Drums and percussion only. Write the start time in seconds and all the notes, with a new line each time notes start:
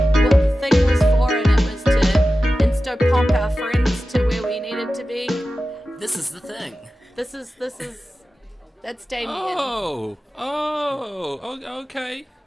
0.31 kick
0.71 kick, cross-stick, snare
1.45 kick
1.58 cross-stick, snare
2.02 cross-stick, snare
2.15 kick
2.60 kick
3.29 kick
3.74 kick
3.85 cross-stick, snare
4.15 kick
4.31 snare
5.28 cross-stick, snare
6.15 cross-stick, snare
6.59 cross-stick, snare
8.43 cross-stick, snare
8.88 snare